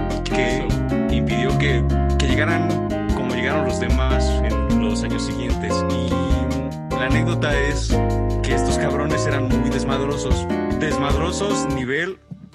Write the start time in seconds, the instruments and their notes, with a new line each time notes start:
Already playing: upright bass F1, nylon-string guitar F3 G#3 D#4 G4
0.10 cross-stick, closed hi-hat
0.30 nylon-string guitar G#3 D#4 G4, closed hi-hat
0.49 kick, closed hi-hat
0.69 upright bass C2, nylon-string guitar C3, kick, cross-stick, closed hi-hat
0.89 nylon-string guitar A3 C#4 F#4, closed hi-hat
1.09 upright bass D2, closed hi-hat
1.29 nylon-string guitar G#3 C4 F4, kick, closed hi-hat
1.49 upright bass C#2, nylon-string guitar C#3, kick, cross-stick, closed hi-hat
1.69 closed hi-hat
1.89 nylon-string guitar G#3 C4 F4, closed hi-hat
2.09 kick, closed hi-hat
2.29 upright bass G#1, nylon-string guitar G#2, kick, cross-stick, closed hi-hat
2.48 nylon-string guitar G#3 C4 F4, closed hi-hat
2.69 cross-stick, closed hi-hat
2.89 nylon-string guitar G#3 D#4 G4, kick, closed hi-hat
3.09 upright bass F2, nylon-string guitar F3, kick, closed hi-hat
3.29 cross-stick, closed hi-hat
3.50 nylon-string guitar G#3 D#4 G4, closed hi-hat
3.69 kick, closed hi-hat
3.90 upright bass C2, nylon-string guitar C3, kick, cross-stick, closed hi-hat
4.10 nylon-string guitar G#3 D#4 G4, closed hi-hat
4.30 closed hi-hat
4.50 nylon-string guitar C#4 G#4 C5, kick, closed hi-hat
4.69 upright bass A#1, nylon-string guitar A#3, kick, cross-stick, closed hi-hat
4.90 closed hi-hat
5.10 nylon-string guitar C#4 G#4 C5, closed hi-hat
5.30 kick, closed hi-hat
5.50 upright bass F2, nylon-string guitar F3, kick, cross-stick, closed hi-hat
5.69 nylon-string guitar C#4 G#4 C5, closed hi-hat
5.90 cross-stick, closed hi-hat
6.10 nylon-string guitar C#4 G4 C5, kick, closed hi-hat
6.30 upright bass D#2, nylon-string guitar D#3, kick, closed hi-hat
6.51 cross-stick, closed hi-hat
6.71 closed hi-hat
6.90 nylon-string guitar C#4 G4 C5, kick, closed hi-hat
7.10 upright bass A#1, nylon-string guitar A#2, kick, cross-stick, closed hi-hat
7.31 closed hi-hat
7.50 upright bass A1, nylon-string guitar C#4 F#4 B4, closed hi-hat
7.70 kick, closed hi-hat
7.90 upright bass G#1, nylon-string guitar G#3 C4 F4 A#4, kick, cross-stick, closed hi-hat
8.10 closed hi-hat
8.30 closed hi-hat
8.50 nylon-string guitar C4 F4 A#4, kick, closed hi-hat
8.70 upright bass D#2, nylon-string guitar D#3, kick, cross-stick, closed hi-hat
8.90 closed hi-hat
9.10 upright bass A1, nylon-string guitar D#4 F#4 C5, cross-stick, closed hi-hat
9.30 kick, closed hi-hat
9.49 upright bass A#1, nylon-string guitar A#3 D4 G#4 B4, kick, closed hi-hat
9.71 cross-stick, closed hi-hat
9.90 nylon-string guitar D4 G#4 B4, closed hi-hat
10.10 kick, closed hi-hat
10.30 upright bass F2, nylon-string guitar F3, kick, cross-stick, closed hi-hat
10.49 nylon-string guitar G#3 D4 F#4, closed hi-hat
10.70 upright bass E2, closed hi-hat
10.90 nylon-string guitar C#4 G4 C5, kick, closed hi-hat
11.10 upright bass D#2, nylon-string guitar D#3, kick, cross-stick, closed hi-hat
11.30 closed hi-hat
11.49 nylon-string guitar C#4 G4 C5, closed hi-hat
11.70 kick, closed hi-hat